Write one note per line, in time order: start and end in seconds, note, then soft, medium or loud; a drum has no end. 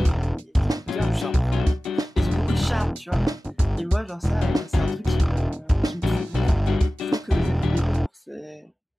0.05 0.31 E1 loud
0.05 kick medium
0.05 closed hi-hat loud
0.23 closed hi-hat soft
0.38 closed hi-hat medium
0.55 0.67 G1 medium
0.55 kick medium
0.55 closed hi-hat soft
0.70 snare loud
0.87 1.08 G3 medium
0.87 1.08 D4 medium
0.87 1.07 F#4 medium
0.87 muted picked electric bass stroke soft
0.87 closed hi-hat soft
1.00 1.15 A1 medium
1.00 closed hi-hat medium
1.19 1.35 G3 medium
1.19 1.35 D4 medium
1.19 1.35 F#4 medium
1.19 snare soft
1.19 closed hi-hat soft
1.34 1.60 B1 medium
1.34 kick medium
1.34 closed hi-hat medium
1.52 1.72 G3 medium
1.52 1.72 D4 medium
1.52 1.71 F#4 medium
1.52 closed hi-hat soft
1.66 kick medium
1.66 snare soft
1.66 closed hi-hat medium
1.84 2.00 G3 medium
1.84 1.99 D4 medium
1.84 1.99 F#4 medium
1.84 closed hi-hat medium
1.98 snare loud
2.16 2.28 G1 medium
2.16 2.36 G3 medium
2.16 2.36 D4 medium
2.16 2.35 G4 medium
2.16 kick medium
2.16 closed hi-hat soft
2.30 2.45 E1 medium
2.30 closed hi-hat medium
2.48 2.60 D#1 medium
2.48 2.63 G3 medium
2.48 2.63 D4 medium
2.48 2.62 G4 medium
2.48 closed hi-hat medium
2.61 2.88 E1 loud
2.61 closed hi-hat medium
2.80 closed hi-hat medium
2.96 closed hi-hat medium
3.12 3.24 E1 loud
3.12 closed hi-hat soft
3.27 snare loud
3.44 muted picked electric bass stroke soft
3.44 closed hi-hat soft
3.59 3.74 G1 medium
3.59 kick medium
3.59 closed hi-hat medium
3.77 closed hi-hat soft
3.91 kick medium
3.91 closed hi-hat medium
4.08 closed hi-hat soft
4.24 4.49 E1 medium
4.24 snare soft
4.24 closed hi-hat medium
4.41 4.61 G3 medium
4.41 4.61 D4 medium
4.41 4.61 F#4 medium
4.41 closed hi-hat medium
4.55 muted picked electric bass stroke soft
4.55 snare loud
4.73 4.85 G1 loud
4.73 4.93 G3 medium
4.73 4.93 D4 medium
4.73 4.93 F#4 medium
4.73 kick medium
4.73 closed hi-hat soft
4.88 closed hi-hat medium
5.04 5.17 D#1 medium
5.04 5.21 G3 medium
5.04 5.21 D4 medium
5.04 5.20 F#4 medium
5.04 closed hi-hat medium
5.20 5.46 E1 loud
5.20 kick medium
5.20 closed hi-hat medium
5.37 closed hi-hat medium
5.52 closed hi-hat medium
5.69 5.81 G1 medium
5.69 kick medium
5.69 closed hi-hat medium
5.83 muted picked electric bass stroke soft
5.83 snare loud
6.02 6.14 A1 medium
6.02 6.23 G3 medium
6.02 6.22 D4 medium
6.02 6.22 F#4 medium
6.02 closed hi-hat soft
6.16 open hi-hat medium
6.34 6.46 B1 medium
6.34 6.49 G3 medium
6.34 6.49 D4 medium
6.34 6.49 F#4 medium
6.34 snare soft
6.34 closed hi-hat soft
6.48 6.74 G1 loud
6.48 kick medium
6.48 closed hi-hat medium
6.66 6.87 G3 medium
6.66 6.86 D4 medium
6.66 6.86 F#4 medium
6.66 closed hi-hat soft
6.80 kick medium
6.80 snare soft
6.80 closed hi-hat medium
6.98 7.14 G3 soft
6.98 7.14 D4 medium
6.98 7.13 F#4 medium
6.98 closed hi-hat medium
7.12 snare loud
7.31 7.42 E1 medium
7.31 7.51 G3 medium
7.31 7.51 D4 medium
7.31 7.50 G4 medium
7.31 kick medium
7.31 closed hi-hat soft
7.45 7.60 E1 medium
7.45 closed hi-hat medium
7.62 7.75 D#1 medium
7.62 7.78 G3 soft
7.62 7.77 D4 medium
7.62 7.77 G4 medium
7.62 closed hi-hat soft
7.77 8.03 E1 loud
7.77 closed hi-hat loud
7.94 closed hi-hat medium